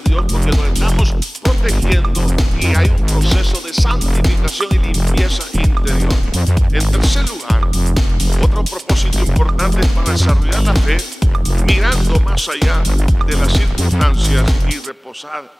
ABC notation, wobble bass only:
X:1
M:4/4
L:1/16
Q:"Swing 16ths" 1/4=129
K:Fm
V:1 name="Wobble bass" clef=bass
F,,,2 F,,,2 F,,,2 F,,,4 z2 F,,,2 G,,, F,,, | F,,,2 F,,,4 F,, F,,2 A,,,3 F,,,2 z2 | F,,,2 F,,,2 F,,,2 z2 E,,,2 F,,,3 z2 E,,, | F,,,2 F,,,4 F,, F,,2 A,,,3 F,,,2 z2 |
F,,,2 F,,,2 F,,,2 F,,,4 z2 F,,,2 G,,, F,,, | F,,,2 F,,,4 F,, F,,2 A,,,3 F,,,2 z2 | F,,,2 F,,,2 F,,,2 F,,,4 z2 F,,,2 G,,,2 | F,,,2 F,,,4 F,, F,,2 A,,,3 F,,,2 z2 |]